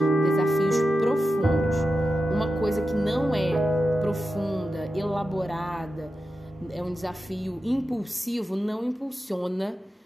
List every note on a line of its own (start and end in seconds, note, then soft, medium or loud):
0.00 1.39 G#2 soft
0.00 1.15 D#3 soft
0.00 0.71 A#3 soft
0.00 1.47 C#4 soft
0.00 1.42 G4 soft
0.71 1.44 A#3 soft
1.43 4.47 G#1 soft
1.43 4.47 D#2 soft
1.43 4.46 B4 soft
3.52 6.55 G#4 soft
3.52 6.56 B4 soft
3.52 6.58 D#5 soft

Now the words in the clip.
desafios profundos. Uma coisa que não é profunda, elaborada, é um desafio impulsivo, não impulsiona